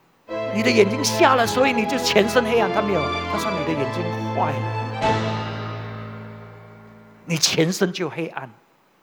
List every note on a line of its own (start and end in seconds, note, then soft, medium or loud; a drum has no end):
0.29 1.41 A1 soft
0.29 1.41 A2 soft
0.29 0.48 A3 soft
0.29 0.48 E4 soft
0.29 0.48 C5 soft
0.29 0.48 E5 soft
0.29 0.66 E5 medium
0.48 0.68 C4 soft
0.48 0.70 A4 soft
0.48 0.68 C5 soft
0.67 0.87 A3 soft
0.67 0.87 E4 soft
0.67 0.87 C5 soft
0.67 0.89 E5 soft
0.67 0.97 C6 medium
0.86 1.07 C4 soft
0.86 1.07 A4 soft
0.86 1.05 C5 soft
0.97 1.07 B5 medium
1.05 1.24 A3 soft
1.05 1.24 E4 soft
1.05 1.24 C5 soft
1.05 1.25 E5 soft
1.05 1.45 A5 medium
1.25 1.45 C4 soft
1.25 1.45 A4 soft
1.25 1.45 C5 soft
1.43 2.55 E1 soft
1.43 1.97 E2 medium
1.43 2.55 E2 medium
1.43 1.62 G#3 soft
1.43 1.62 E4 soft
1.43 1.62 G#4 soft
1.43 1.62 E5 soft
1.43 2.39 G#5 medium
1.62 1.82 B3 soft
1.62 1.82 G#4 soft
1.62 1.82 B4 soft
1.62 1.82 G#5 soft
1.81 2.01 G#3 soft
1.81 2.01 E4 medium
1.81 2.01 G#4 medium
1.81 2.01 E5 soft
1.99 2.20 B3 medium
1.99 2.20 G#4 medium
1.99 2.20 B4 medium
1.99 2.19 G#5 medium
2.19 2.37 G#3 medium
2.19 2.37 E4 medium
2.19 2.38 G#4 medium
2.19 2.38 E5 medium
2.38 2.57 B3 medium
2.38 2.57 G#4 medium
2.38 2.58 B4 medium
2.38 2.58 G#5 medium
2.56 3.34 F1 medium
2.56 3.34 F2 medium
2.56 2.75 F4 medium
2.56 2.75 A4 medium
2.56 2.75 D5 medium
2.56 2.92 F5 medium
2.76 2.95 D4 soft
2.76 2.93 F4 soft
2.76 2.96 A4 medium
2.76 2.96 F5 medium
2.94 3.12 F4 medium
2.94 3.15 F4 medium
2.94 3.14 A4 medium
2.94 3.15 D5 soft
2.94 3.24 D6 medium
3.13 3.34 D4 medium
3.13 3.34 F4 medium
3.13 3.35 A4 soft
3.13 3.35 F5 medium
3.26 3.35 C6 medium
3.34 3.75 E1 medium
3.34 3.76 E2 medium
3.34 3.53 G#3 medium
3.34 3.53 E4 medium
3.34 3.54 B4 medium
3.34 3.54 E5 medium
3.34 3.65 D6 medium
3.55 3.76 B3 soft
3.55 3.76 D4 soft
3.55 3.77 G#4 soft
3.55 3.77 D5 soft
3.66 3.70 B5 medium
3.75 4.79 A1 medium
3.75 4.80 A2 soft
3.75 3.95 A3 soft
3.75 3.95 E4 soft
3.75 3.96 C5 soft
3.75 3.97 E5 soft
3.75 4.58 A5 medium
3.96 4.18 C4 soft
3.96 4.18 A4 soft
3.96 4.18 C5 soft
4.19 4.40 A3 soft
4.19 4.40 E4 soft
4.19 4.58 C5 medium
4.40 4.61 C4 soft
4.61 4.81 A3 soft
4.61 4.81 E4 soft
4.61 4.93 A5 medium
4.83 5.03 C4 soft
4.94 5.03 G5 medium
5.02 5.26 A1 medium
5.02 5.25 A2 medium
5.02 5.22 A2 loud
5.02 5.26 C4 medium
5.02 5.26 E4 medium
5.02 5.25 A4 medium
5.02 5.25 E5 medium
5.02 5.25 A5 medium
5.02 concert bass drum medium
5.02 crash medium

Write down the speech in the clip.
你的眼睛瞎了，所以你就全身黑暗。他没有，他说你的眼睛坏了，你全身就黑暗。